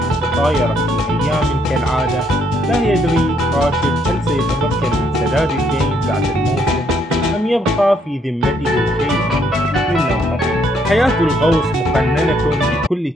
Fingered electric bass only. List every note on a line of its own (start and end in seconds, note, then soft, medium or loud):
0.00 0.33 E1 medium
0.33 0.51 E2 medium
0.55 1.00 A1 medium
1.09 1.36 A1 medium
1.43 2.07 D2 medium
2.07 2.25 G#1 medium
2.30 2.76 G1 loud
2.85 3.11 B1 medium
3.17 3.82 E1 medium
3.82 4.01 E2 medium
4.06 4.51 A1 medium
4.61 4.87 A1 medium
4.93 5.47 D2 medium
5.59 5.77 D2 medium
5.80 6.26 G1 medium
6.34 6.62 G1 medium
6.68 6.77 E2 medium
6.89 6.99 E2 medium
7.11 7.20 E2 medium
7.23 7.31 E2 medium
7.67 7.75 A1 medium
8.44 8.71 D2 medium
8.78 9.04 A1 medium
9.11 9.29 A1 medium
9.32 9.50 G1 loud
9.54 9.82 G1 medium
9.88 9.96 G1 medium
10.10 10.18 B1 medium
10.20 10.48 E1 medium
10.54 10.80 B1 medium
10.87 11.04 E1 medium
11.07 11.26 A1 medium
11.30 11.57 A1 medium
11.63 11.72 A1 medium
11.85 11.94 E2 medium
11.96 12.23 D2 medium
12.29 12.56 A1 medium
12.63 12.80 D2 medium
12.84 12.87 G1 medium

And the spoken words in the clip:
وتطايرت في أيام كالعادة. لا يدري راشد هل سيتمكن من سداد الدين بعد الموسم أم يبقى في ذمته شيء للنوخذة. حياة الغوص مقننة بكل